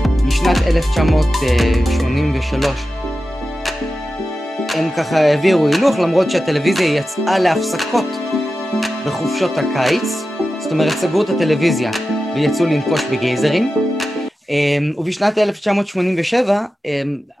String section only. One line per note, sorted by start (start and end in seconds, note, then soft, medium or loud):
0.00 3.19 G4 medium
0.00 3.76 D5 medium
0.00 3.72 A5 medium
0.00 3.57 C6 medium
2.12 7.42 D4 medium
2.26 7.58 A4 medium
2.60 7.43 E5 medium
3.21 7.16 G5 medium
6.25 11.86 G4 medium
6.52 11.75 D5 medium
6.71 11.79 C6 medium
6.79 11.58 A5 medium
10.39 14.29 D4 medium
10.52 14.29 A4 medium
11.19 14.29 E5 medium
11.50 14.29 G5 medium